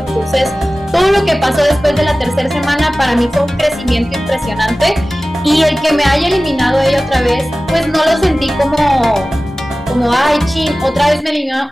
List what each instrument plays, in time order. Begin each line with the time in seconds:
0.06 fingered electric bass D#2, nylon-string guitar D#3 A#3 C#4 G4, tenor saxophone G3, cavaquinho D#4 G4 C#5 D#5, pandeiro, shaker, surdo
0.21 cavaquinho G4 C#5 D#5, pandeiro, shaker
0.33 nylon-string guitar A#3 C#4 G4, muted cavaquinho stroke, pandeiro, tamborim
0.45 fingered electric bass A#1, cavaquinho G4 C#5 D#5, pandeiro, tamborim, shaker, surdo
0.61 fingered electric bass D#2, nylon-string guitar A#2 A#3 C#4 G4, pandeiro, tamborim, shaker, surdo
0.75 cavaquinho G4 C#5 D#5, pandeiro, shaker
0.87 muted cavaquinho stroke, pandeiro, shaker
0.99 fingered electric bass A#1, cavaquinho G4 C#5 D#5, pandeiro, tamborim, shaker, surdo
1.15 fingered electric bass D#2, nylon-string guitar D#3 A#3 C#4 G4, cavaquinho D#4 G4 C#5 D#5, pandeiro, tamborim, shaker, surdo
1.29 cavaquinho G4 C#5 D#5, pandeiro, shaker
1.41 nylon-string guitar A#3 C#4 G4, cavaquinho D#4 G4 C#5 D#5, pandeiro, tamborim, shaker
1.53 nylon-string guitar A#3 C#4 G4, cavaquinho G4 C#5 D#5, pandeiro, tamborim, shaker, surdo
1.63 mandolin C#4
1.70 fingered electric bass A#1, nylon-string guitar A#2, mandolin C4, pandeiro, tamborim, shaker, surdo
1.83 nylon-string guitar A#3 C#4 G4, cavaquinho G4 C#5 D#5, pandeiro, tamborim, shaker
1.95 nylon-string guitar A#3 C#4 G4, cavaquinho D#4 G4 C#5 D#5, mandolin D#4, surdo, pandeiro, shaker
2.08 fingered electric bass C2, cavaquinho G4 C#5 D#5, pandeiro, shaker, surdo
2.24 nylon-string guitar F2 D#3 G#3 C4, fingered electric bass F2, cavaquinho D#4 G#4 C5 F5, pandeiro, shaker, surdo
2.39 cavaquinho G#4 C5 F5, pandeiro, shaker
2.50 nylon-string guitar D#3 G#3 C4, mandolin F4, muted cavaquinho stroke, pandeiro, tamborim, shaker, surdo
2.63 mandolin G4, cavaquinho G#4 C5 F5, pandeiro, tamborim, shaker, surdo
2.78 fingered electric bass C2, nylon-string guitar C3, cavaquinho D#4 G#4 C5, mandolin F4, pandeiro, tamborim, shaker, surdo
2.93 fingered electric bass C2, nylon-string guitar D#3 G#3 C4, mandolin D#4, pandeiro, shaker
3.04 cavaquinho D#4 G#4 C5 F5, mandolin D#4, pandeiro, shaker
3.17 nylon-string guitar D#3 G#3 C4, cavaquinho G#4 C5 F5, pandeiro, tamborim, shaker, surdo
3.33 fingered electric bass F2, nylon-string guitar F2 D#3 G#3 C4, mandolin C4, cavaquinho D#4 G#4 C5 F5, pandeiro, tamborim, shaker, surdo
3.48 mandolin C#4, cavaquinho G#4 C5 F5, pandeiro, shaker
3.59 mandolin C4, muted cavaquinho stroke, pandeiro, tamborim, shaker
3.72 nylon-string guitar D#3 G#3 C4, cavaquinho G#4 C5 F5, pandeiro, tamborim, shaker, surdo
3.87 fingered electric bass F2, nylon-string guitar C3, mandolin C4, pandeiro, shaker, surdo
4.02 cavaquinho G#4 C5 F5, pandeiro, shaker
4.13 nylon-string guitar D#3 G#3 C4, cavaquinho D#4 G#4 C5 F5, mandolin D#4, pandeiro, tamborim, shaker
4.26 cavaquinho G#4 C5 F5, pandeiro, shaker, surdo
4.41 fingered electric bass A#1, nylon-string guitar A#2 F3 G#3 C#4, cavaquinho G#4 C#5 F5 A#5, pandeiro, shaker, surdo
4.56 cavaquinho C#5 F5 A#5, pandeiro, shaker
4.68 nylon-string guitar F3 G#3 C#4, mandolin F4, muted cavaquinho stroke, pandeiro, tamborim, shaker, surdo
4.80 mandolin G4, cavaquinho C#5 F5 A#5, pandeiro, tamborim, shaker, surdo
4.96 nylon-string guitar F2 F3 G#3 C#4, fingered electric bass F2, cavaquinho G#4 C#5 F5 A#5, pandeiro, tamborim, shaker, surdo
5.11 fingered electric bass F2, mandolin F4, pandeiro, shaker
5.22 mandolin D#4, cavaquinho G#4 C#5 F5 A#5, pandeiro
5.35 cavaquinho C#5 F5 A#5, pandeiro, tamborim, shaker, surdo
5.50 fingered electric bass D#2, nylon-string guitar D#3 A#3 C#4 G4, cavaquinho D#4 G4 C#5 D#5, pandeiro, tamborim, shaker, surdo
5.65 cavaquinho G4 C#5 D#5, pandeiro, shaker
5.77 mandolin D#4, pandeiro, tamborim, shaker
5.89 nylon-string guitar A#3 C#4 G4, mandolin C#4, cavaquinho G4 C#5 D#5, pandeiro, tamborim, shaker, surdo
6.05 fingered electric bass A#1, nylon-string guitar A#2, mandolin C4, pandeiro, shaker, surdo
6.19 cavaquinho G4 C#5 D#5, pandeiro, shaker
6.31 nylon-string guitar A#3 C#4 G4, cavaquinho D#4 G4 C#5 D#5, mandolin D#4, pandeiro, tamborim, shaker
6.43 cavaquinho G4 C#5 D#5, pandeiro, shaker, surdo
6.59 fingered electric bass G#1, nylon-string guitar G#2 G3 C4 D#4, mandolin D#4, cavaquinho G4 C5 D#5 G#5, pandeiro, shaker, surdo
6.74 cavaquinho C5 D#5 G#5, pandeiro, shaker
6.85 nylon-string guitar G3 C4 D#4, mandolin F4, pandeiro, tamborim, shaker, surdo
6.97 mandolin G4, cavaquinho C5 D#5 G#5, pandeiro, tamborim, shaker, surdo
7.13 fingered electric bass D#2, nylon-string guitar D#3 G3 C4 D#4, mandolin F4, cavaquinho G4 C5 D#5 G#5, pandeiro, tamborim, shaker, surdo
7.28 fingered electric bass D#2, mandolin D#4, pandeiro, shaker
7.39 mandolin D#4, cavaquinho G4 C5 D#5 G#5, pandeiro, shaker
7.52 nylon-string guitar G3 C4 D#4, cavaquinho C5 D#5 G#5, pandeiro, tamborim, shaker, surdo
7.67 fingered electric bass G#1, nylon-string guitar G#2 G3 C4 D#4, mandolin C4, cavaquinho G4 C5 D#5 G#5, pandeiro, tamborim, shaker, surdo
7.82 mandolin C#4, cavaquinho C5 D#5 G#5, pandeiro, shaker
7.94 mandolin C4, muted cavaquinho stroke, pandeiro, tamborim, shaker
8.06 nylon-string guitar G3 C4 D#4, cavaquinho C5 D#5 G#5, pandeiro, tamborim, shaker, surdo
8.23 fingered electric bass F#1, nylon-string guitar D#3, mandolin C4, pandeiro, shaker, surdo
8.37 cavaquinho C5 D#5 G#5, pandeiro, shaker
8.48 nylon-string guitar G3 C4 D#4, mandolin D#4, cavaquinho G4 C5 D#5 G#5, pandeiro, tamborim, shaker
8.60 cavaquinho C5 D#5 G#5, pandeiro, shaker, surdo
8.77 fingered electric bass G1, nylon-string guitar G2 F3 A#3 C#4, mandolin D#4, cavaquinho G4 A#4 C#5 F5, pandeiro, shaker, surdo
8.91 nylon-string guitar F3 A#3 C#4, cavaquinho A#4 C#5 F5, pandeiro, shaker
9.03 mandolin F4, muted cavaquinho stroke, pandeiro, tamborim, shaker
9.15 nylon-string guitar F3 A#3 C#4, mandolin G4, cavaquinho A#4 C#5 F5, pandeiro, tamborim, shaker, surdo
9.31 fingered electric bass C#2, nylon-string guitar G2, cavaquinho G4 A#4 C#5 F5, pandeiro, tamborim, shaker, surdo
9.46 fingered electric bass C#2, pandeiro, shaker
9.57 nylon-string guitar F3 A#3 C#4, cavaquinho G4 A#4 C#5 F5, mandolin G4, pandeiro
9.70 cavaquinho A#4 C#5 F5, pandeiro, tamborim, shaker, surdo
9.85 fingered electric bass C2, nylon-string guitar C3 G3 A#3 E4, cavaquinho E4 A#4 C5 E5, pandeiro, tamborim, shaker, surdo
9.99 nylon-string guitar G3 A#3 E4, cavaquinho A#4 C5 E5, pandeiro, shaker
10.12 mandolin F4, muted cavaquinho stroke, pandeiro, tamborim
10.24 nylon-string guitar G3 A#3 E4, cavaquinho A#4 C5 E5, pandeiro, tamborim, shaker, surdo
10.40 fingered electric bass E2, nylon-string guitar G2, mandolin E4, pandeiro, shaker, surdo
10.55 cavaquinho A#4 C5 E5, pandeiro, shaker
10.66 nylon-string guitar G3 A#3 E4, cavaquinho E4 A#4 C5 E5, mandolin F4, pandeiro, tamborim, shaker
10.79 cavaquinho A#4 C5 E5, pandeiro, shaker, surdo
10.94 fingered electric bass F2, nylon-string guitar F3 C4 D#4 G#4, cavaquinho D#4 G#4 C5 F5, pandeiro, shaker, surdo
11.09 cavaquinho G#4 C5 F5, pandeiro, shaker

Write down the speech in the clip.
Entonces, todo lo que pasó después de la tercera semana para mí fue un crecimiento impresionante y el que me haya eliminado ella otra vez, pues no lo sentí como, como, ay, chin, otra vez me eliminó.